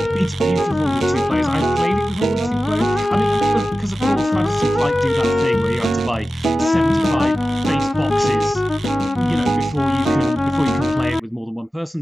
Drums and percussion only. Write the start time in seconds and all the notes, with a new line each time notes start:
0.11 long guiro
0.40 high conga, short guiro
0.56 short guiro
0.71 high conga, low conga, long guiro
1.00 high conga, short guiro
1.16 short guiro
1.31 high conga, low conga, long guiro
1.61 high conga, short guiro
1.76 short guiro
1.91 high conga, low conga, long guiro
2.22 high conga, short guiro
2.36 short guiro
2.51 high conga, long guiro
2.80 high conga, short guiro
2.97 short guiro
3.11 high conga, low conga, long guiro
3.41 high conga, short guiro
3.57 short guiro
3.72 high conga, low conga, long guiro
4.02 high conga, short guiro
4.17 short guiro
4.32 high conga, low conga, long guiro
4.63 high conga, short guiro
4.78 short guiro
4.93 high conga, long guiro
5.23 high conga, short guiro
5.38 short guiro
5.53 high conga, low conga, long guiro
5.83 high conga, short guiro
5.98 short guiro
6.14 high conga, long guiro
6.44 high conga, short guiro
6.59 high conga, short guiro
6.75 long guiro
6.90 low conga
7.04 low conga, short guiro
7.20 low conga, short guiro
7.35 high conga, long guiro
7.65 high conga, short guiro
7.80 short guiro
7.94 high conga, long guiro
8.10 high conga
8.23 high conga, short guiro
8.40 short guiro
8.54 high conga, long guiro
8.84 high conga, short guiro
9.00 low conga, short guiro
9.15 high conga, long guiro
9.31 high conga
9.45 high conga, low conga, short guiro
9.61 high conga, short guiro
9.75 high conga, long guiro
10.05 high conga, short guiro
10.21 short guiro
10.36 high conga, long guiro
10.66 high conga, short guiro
10.82 short guiro
10.97 high conga, long guiro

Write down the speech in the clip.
it's beautiful with two players. I've played it with more than two players. I mean, um, but because of course, Fantasy Flight do that thing where you have to buy seventy five base boxes, you know, before you can before you can play it with more than one person.